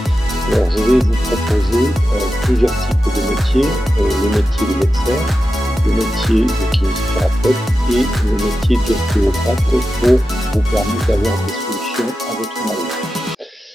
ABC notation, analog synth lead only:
X:1
M:4/4
L:1/16
Q:1/4=126
K:Emix
V:1 name="Analog synth lead"
b3 b z2 c' z2 b2 b2 z b z | c'3 b z2 e' z2 c'2 c'2 z b z | b3 b z2 c' z2 b2 c'3 c'2 | c'3 b z2 e' z2 c'2 c'2 z b z |
b3 b z2 c' z2 b2 b2 z b z | c'3 b z2 e' z2 c'2 c'2 z b z | b3 b z2 c' z2 b2 b2 z b z |]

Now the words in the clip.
Alors, je vais vous proposer euh, plusieurs types de métiers, euh, le métier de médecin, le métier de kinésithérapeute et le métier d'ostéopathe pour vous permettre d'avoir des solutions à votre mal au dos.